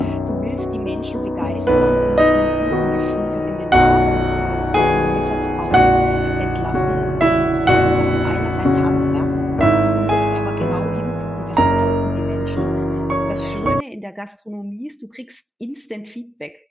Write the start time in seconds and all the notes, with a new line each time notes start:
Already playing: B1 D#3 B3 D#4 F#4 D#5
0.00 F#2
0.28 B3
0.58 F#4
0.86 D#4
1.15 B3
1.42 F#2
1.67 B0 B1 B3 B4
2.18 D#4 D#5
2.71 D#3 B3 F#4
3.72 B0 B1 F#4 F#5
4.74 D#3 B3 F#4 G#4 G#5
5.70 A#0 A#1 F#5
5.75 F#4
6.74 C#3 C#4 F#4
7.21 E4 E5
7.67 A#0 A#1 F#4 F#5
8.65 C#3 C#4 F#4
9.58 G#1 E5
9.62 G#2 E4
10.09 G#4 G#5
10.61 E3 B3 E4
11.57 F#1 F#2 A#4 A#5
12.57 E3 C#4 F#4
13.10 C#5 C#6
13.63 B1 C#6
13.67 B0 C#5